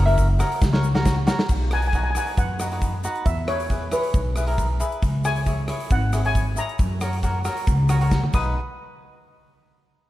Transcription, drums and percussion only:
0.08 closed hi-hat medium
0.18 kick medium
0.18 closed hi-hat medium
0.18 shaker medium
0.40 cross-stick medium
0.40 closed hi-hat medium
0.40 shaker medium
0.52 closed hi-hat medium
0.62 kick loud
0.62 snare medium
0.62 shaker medium
0.74 snare medium
0.83 shaker medium
0.95 snare medium
1.05 kick medium
1.05 snare loud
1.05 shaker medium
1.28 snare loud
1.28 shaker medium
1.39 snare loud
1.49 kick loud
1.49 crash medium
1.49 shaker medium
1.71 cross-stick medium
1.71 closed hi-hat medium
1.82 closed hi-hat medium
1.82 shaker soft
1.92 kick medium
1.92 closed hi-hat medium
1.92 shaker medium
2.15 cross-stick medium
2.15 closed hi-hat medium
2.15 shaker loud
2.27 closed hi-hat medium
2.37 kick loud
2.37 closed hi-hat medium
2.37 shaker medium
2.60 cross-stick medium
2.60 closed hi-hat medium
2.60 shaker loud
2.72 closed hi-hat medium
2.82 kick medium
2.82 closed hi-hat medium
2.82 shaker medium
3.04 closed hi-hat medium
3.04 shaker loud
3.15 closed hi-hat medium
3.26 kick loud
3.26 closed hi-hat medium
3.26 shaker medium
3.48 cross-stick medium
3.48 closed hi-hat medium
3.60 closed hi-hat medium
3.60 shaker soft
3.70 kick medium
3.70 closed hi-hat medium
3.70 shaker medium
3.92 cross-stick medium
3.92 closed hi-hat medium
3.92 shaker loud
4.03 closed hi-hat medium
4.14 kick loud
4.14 closed hi-hat medium
4.14 shaker medium
4.36 cross-stick medium
4.36 closed hi-hat medium
4.36 shaker loud
4.48 closed hi-hat medium
4.58 kick medium
4.58 closed hi-hat medium
4.58 shaker medium
4.80 closed hi-hat medium
4.80 shaker loud
4.92 closed hi-hat medium
5.02 kick loud
5.02 closed hi-hat medium
5.02 shaker medium
5.24 cross-stick medium
5.24 closed hi-hat medium
5.24 shaker medium
5.36 closed hi-hat medium
5.36 shaker soft
5.46 kick medium
5.46 closed hi-hat medium
5.46 shaker medium
5.68 cross-stick medium
5.68 closed hi-hat medium
5.80 closed hi-hat medium
5.90 kick loud
5.90 closed hi-hat medium
5.90 shaker medium
6.13 cross-stick medium
6.13 closed hi-hat medium
6.13 shaker medium
6.25 closed hi-hat medium
6.35 kick medium
6.35 closed hi-hat medium
6.35 shaker medium
6.57 closed hi-hat medium
6.57 shaker loud
6.69 closed hi-hat medium
6.79 kick loud
6.79 closed hi-hat medium
6.79 shaker medium
7.01 cross-stick medium
7.01 closed hi-hat medium
7.01 shaker medium
7.13 closed hi-hat medium
7.23 kick medium
7.23 closed hi-hat medium
7.23 shaker medium
7.45 cross-stick medium
7.45 closed hi-hat medium
7.45 shaker medium
7.57 closed hi-hat medium
7.67 kick loud
7.67 closed hi-hat medium
7.67 shaker medium
7.89 cross-stick medium
7.89 closed hi-hat medium
7.89 shaker medium
8.01 closed hi-hat medium
8.11 kick medium
8.11 snare medium
8.11 shaker medium
8.24 high tom medium
8.33 kick loud
8.33 crash medium
8.33 shaker medium

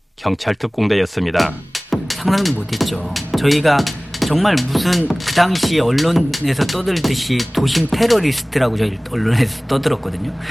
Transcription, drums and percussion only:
1.40 kick loud
1.40 closed hi-hat medium
1.75 closed hi-hat medium
1.93 kick medium
2.10 closed hi-hat medium
2.28 kick medium
2.38 closed hi-hat soft
2.45 closed hi-hat medium
2.73 closed hi-hat soft
2.81 kick loud
2.81 closed hi-hat medium
3.16 closed hi-hat medium
3.34 kick loud
3.51 closed hi-hat medium
3.79 kick medium
3.79 closed hi-hat soft
3.87 closed hi-hat medium
4.14 closed hi-hat soft
4.22 kick loud
4.22 closed hi-hat medium
4.57 closed hi-hat medium
4.75 kick loud
4.93 closed hi-hat medium
5.10 kick medium
5.20 closed hi-hat soft
5.22 closed hi-hat soft
5.24 closed hi-hat soft
5.26 closed hi-hat soft
5.28 closed hi-hat medium
5.30 closed hi-hat soft
5.33 closed hi-hat soft
5.35 closed hi-hat soft
5.55 closed hi-hat soft
5.63 kick loud
5.63 closed hi-hat medium
5.98 closed hi-hat medium
6.16 kick loud
6.34 closed hi-hat medium
6.61 kick medium
6.61 closed hi-hat soft
6.69 closed hi-hat medium
6.96 closed hi-hat soft
7.04 kick loud
7.04 closed hi-hat medium
7.40 closed hi-hat medium
7.57 kick loud
7.75 closed hi-hat medium
7.93 kick medium
8.02 closed hi-hat soft
8.10 closed hi-hat medium

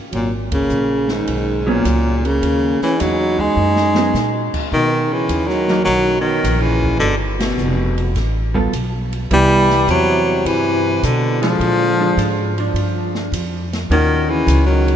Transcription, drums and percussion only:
0.13 ride medium
0.52 kick medium
0.52 ride medium
0.70 hi-hat pedal medium
1.08 snare soft
1.27 ride medium
1.85 hi-hat pedal medium
1.85 ride medium
2.25 ride soft
2.43 ride medium
2.82 snare soft
3.00 hi-hat pedal medium
3.00 ride medium
3.39 kick soft
3.76 snare medium
3.95 snare medium
4.15 snare medium
4.15 hi-hat pedal medium
4.54 kick medium
4.54 crash medium
5.29 hi-hat pedal medium
5.29 ride medium
5.49 snare soft
5.68 snare soft
5.87 ride medium
6.44 hi-hat pedal medium
6.44 ride medium
6.83 kick medium
7.01 ride medium
7.40 snare medium
7.40 ride medium
7.58 hi-hat pedal medium
7.98 ride soft
8.16 snare soft
8.16 ride medium
8.55 kick medium
8.73 hi-hat pedal medium
8.73 ride medium
9.13 ride soft
9.31 ride medium
9.70 snare medium
9.89 hi-hat pedal medium
9.89 ride medium
10.46 ride medium
11.03 hi-hat pedal medium
11.03 ride medium
11.43 snare soft
11.43 ride soft
11.61 ride medium
12.19 hi-hat pedal medium
12.19 ride medium
12.58 ride soft
12.76 ride medium
13.15 snare soft
13.33 hi-hat pedal medium
13.33 ride medium
13.73 snare medium
13.73 ride medium
13.91 ride medium
14.48 hi-hat pedal medium
14.48 ride medium
14.88 ride soft

